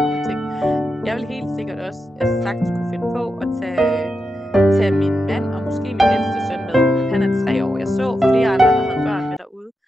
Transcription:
0, 0, Header, 1, 2, 480
1, 0, Start_track
1, 0, Tempo, 748130
1, 399, Tempo, 790514
1, 1368, Time_signature, 3, 2, 24, 8
1, 2319, Tempo, 741656
1, 5932, End_track
2, 0, Start_track
2, 0, Title_t, "Grand piano"
2, 0, Program_c, 0, 0
2, 0, Note_on_c, 0, 50, 54
2, 0, Note_on_c, 0, 69, 71
2, 0, Note_on_c, 0, 78, 95
2, 58, Control_c, 0, 64, 127
2, 162, Note_on_c, 0, 57, 41
2, 373, Note_off_c, 0, 69, 0
2, 396, Note_on_c, 0, 74, 60
2, 398, Note_off_c, 0, 50, 0
2, 403, Note_on_c, 0, 66, 50
2, 408, Note_on_c, 0, 50, 44
2, 410, Note_off_c, 0, 78, 0
2, 637, Note_off_c, 0, 57, 0
2, 646, Note_on_c, 0, 57, 41
2, 872, Note_off_c, 0, 50, 0
2, 881, Note_on_c, 0, 50, 42
2, 1099, Note_off_c, 0, 74, 0
2, 1102, Note_off_c, 0, 66, 0
2, 1352, Note_off_c, 0, 57, 0
2, 1354, Note_off_c, 0, 50, 0
2, 1361, Note_on_c, 0, 72, 65
2, 1366, Note_on_c, 0, 65, 54
2, 1367, Note_on_c, 0, 46, 50
2, 1375, Control_c, 0, 64, 0
2, 1470, Control_c, 0, 64, 127
2, 1609, Note_on_c, 0, 53, 40
2, 1855, Note_on_c, 0, 58, 44
2, 2090, Note_on_c, 0, 60, 46
2, 2294, Note_off_c, 0, 65, 0
2, 2312, Note_off_c, 0, 58, 0
2, 2315, Note_on_c, 0, 75, 79
2, 2321, Note_on_c, 0, 58, 49
2, 2322, Note_on_c, 0, 70, 53
2, 2346, Note_off_c, 0, 72, 0
2, 2537, Note_off_c, 0, 53, 0
2, 2777, Note_off_c, 0, 75, 0
2, 2779, Note_off_c, 0, 46, 0
2, 2781, Note_off_c, 0, 70, 0
2, 2785, Note_off_c, 0, 60, 0
2, 2792, Note_off_c, 0, 58, 0
2, 2808, Note_on_c, 0, 43, 60
2, 2809, Note_on_c, 0, 74, 85
2, 2815, Control_c, 0, 64, 0
2, 2817, Note_on_c, 0, 67, 69
2, 2932, Control_c, 0, 64, 127
2, 3053, Note_on_c, 0, 50, 47
2, 3294, Note_on_c, 0, 57, 50
2, 3534, Note_on_c, 0, 62, 49
2, 3736, Note_off_c, 0, 74, 0
2, 3740, Note_off_c, 0, 67, 0
2, 3753, Note_on_c, 0, 79, 102
2, 3760, Note_off_c, 0, 57, 0
2, 3766, Note_on_c, 0, 74, 74
2, 3769, Note_on_c, 0, 57, 55
2, 3974, Note_off_c, 0, 50, 0
2, 4203, Note_off_c, 0, 79, 0
2, 4208, Note_off_c, 0, 43, 0
2, 4210, Note_off_c, 0, 74, 0
2, 4217, Note_off_c, 0, 62, 0
2, 4223, Note_off_c, 0, 57, 0
2, 4234, Note_on_c, 0, 48, 63
2, 4234, Note_on_c, 0, 72, 84
2, 4242, Control_c, 0, 64, 0
2, 4248, Note_on_c, 0, 64, 66
2, 4362, Control_c, 0, 64, 127
2, 4475, Note_on_c, 0, 55, 51
2, 4702, Note_off_c, 0, 48, 0
2, 4712, Note_on_c, 0, 48, 51
2, 4920, Note_off_c, 0, 72, 0
2, 4927, Note_off_c, 0, 64, 0
2, 4945, Note_off_c, 0, 55, 0
2, 4955, Note_on_c, 0, 55, 50
2, 5178, Note_off_c, 0, 48, 0
2, 5188, Note_on_c, 0, 48, 47
2, 5188, Note_on_c, 0, 76, 88
2, 5203, Note_on_c, 0, 67, 65
2, 5422, Note_off_c, 0, 67, 0
2, 5432, Note_on_c, 0, 78, 98
2, 5439, Note_off_c, 0, 76, 0
2, 5448, Note_on_c, 0, 69, 71
2, 5658, Note_off_c, 0, 55, 0
2, 5661, Note_off_c, 0, 48, 0
2, 5671, Note_on_c, 0, 50, 56
2, 5685, Control_c, 0, 64, 0
2, 5796, Control_c, 0, 64, 127
2, 5932, Note_off_c, 0, 50, 0
2, 5932, Note_off_c, 0, 69, 0
2, 5932, Note_off_c, 0, 78, 0
2, 5932, End_track
0, 0, End_of_file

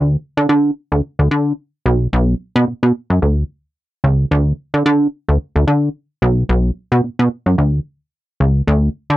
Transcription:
0, 0, Header, 1, 2, 480
1, 0, Start_track
1, 0, Tempo, 545455
1, 1874, Time_signature, 4, 2, 24, 8
1, 8062, End_track
2, 0, Start_track
2, 0, Title_t, "Analog synth bass"
2, 0, Program_c, 0, 38
2, 0, Note_on_c, 0, 38, 113
2, 146, Note_off_c, 0, 38, 0
2, 328, Note_on_c, 0, 50, 94
2, 413, Note_off_c, 0, 50, 0
2, 432, Note_on_c, 0, 50, 93
2, 625, Note_off_c, 0, 50, 0
2, 807, Note_on_c, 0, 38, 85
2, 892, Note_off_c, 0, 38, 0
2, 1047, Note_on_c, 0, 38, 88
2, 1132, Note_off_c, 0, 38, 0
2, 1154, Note_on_c, 0, 50, 97
2, 1346, Note_off_c, 0, 50, 0
2, 1633, Note_on_c, 0, 35, 106
2, 1825, Note_off_c, 0, 35, 0
2, 1873, Note_on_c, 0, 35, 120
2, 2065, Note_off_c, 0, 35, 0
2, 2249, Note_on_c, 0, 47, 109
2, 2333, Note_off_c, 0, 47, 0
2, 2354, Note_on_c, 0, 47, 47
2, 2408, Note_off_c, 0, 47, 0
2, 2488, Note_on_c, 0, 47, 88
2, 2573, Note_off_c, 0, 47, 0
2, 2728, Note_on_c, 0, 42, 87
2, 2812, Note_off_c, 0, 42, 0
2, 2835, Note_on_c, 0, 38, 80
2, 3026, Note_off_c, 0, 38, 0
2, 3554, Note_on_c, 0, 37, 99
2, 3745, Note_off_c, 0, 37, 0
2, 3795, Note_on_c, 0, 38, 115
2, 3986, Note_off_c, 0, 38, 0
2, 4169, Note_on_c, 0, 50, 90
2, 4253, Note_off_c, 0, 50, 0
2, 4274, Note_on_c, 0, 50, 111
2, 4466, Note_off_c, 0, 50, 0
2, 4650, Note_on_c, 0, 38, 91
2, 4734, Note_off_c, 0, 38, 0
2, 4889, Note_on_c, 0, 38, 102
2, 4973, Note_off_c, 0, 38, 0
2, 4993, Note_on_c, 0, 50, 92
2, 5185, Note_off_c, 0, 50, 0
2, 5473, Note_on_c, 0, 35, 111
2, 5665, Note_off_c, 0, 35, 0
2, 5712, Note_on_c, 0, 35, 116
2, 5905, Note_off_c, 0, 35, 0
2, 6087, Note_on_c, 0, 47, 96
2, 6172, Note_off_c, 0, 47, 0
2, 6194, Note_on_c, 0, 47, 48
2, 6248, Note_off_c, 0, 47, 0
2, 6329, Note_on_c, 0, 47, 102
2, 6413, Note_off_c, 0, 47, 0
2, 6566, Note_on_c, 0, 42, 80
2, 6651, Note_off_c, 0, 42, 0
2, 6672, Note_on_c, 0, 38, 86
2, 6864, Note_off_c, 0, 38, 0
2, 7394, Note_on_c, 0, 37, 89
2, 7586, Note_off_c, 0, 37, 0
2, 7633, Note_on_c, 0, 38, 118
2, 7825, Note_off_c, 0, 38, 0
2, 8007, Note_on_c, 0, 50, 96
2, 8062, Note_off_c, 0, 50, 0
2, 8062, End_track
0, 0, End_of_file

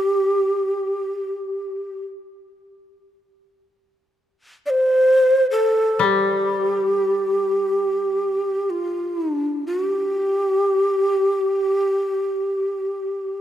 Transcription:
0, 0, Header, 1, 3, 480
1, 0, Start_track
1, 0, Tempo, 500000
1, 12867, End_track
2, 0, Start_track
2, 0, Title_t, "Shakuhachi"
2, 0, Program_c, 0, 77
2, 0, Note_on_c, 0, 67, 63
2, 1968, Note_off_c, 0, 67, 0
2, 4475, Note_on_c, 0, 74, 59
2, 4511, Note_on_c, 0, 72, 64
2, 4520, Note_off_c, 0, 74, 0
2, 5242, Note_off_c, 0, 72, 0
2, 5290, Note_on_c, 0, 69, 55
2, 5795, Note_on_c, 0, 67, 54
2, 5809, Note_off_c, 0, 69, 0
2, 8353, Note_on_c, 0, 65, 53
2, 8367, Note_off_c, 0, 67, 0
2, 8958, Note_off_c, 0, 65, 0
2, 8958, Note_on_c, 0, 62, 53
2, 9259, Note_off_c, 0, 62, 0
2, 9280, Note_on_c, 0, 66, 64
2, 9462, Note_off_c, 0, 66, 0
2, 9462, Note_on_c, 0, 67, 64
2, 12867, Note_off_c, 0, 67, 0
2, 12867, End_track
3, 0, Start_track
3, 0, Title_t, "Koto"
3, 0, Program_c, 1, 107
3, 5753, Note_on_c, 1, 55, 31
3, 8699, Note_off_c, 1, 55, 0
3, 12867, End_track
0, 0, End_of_file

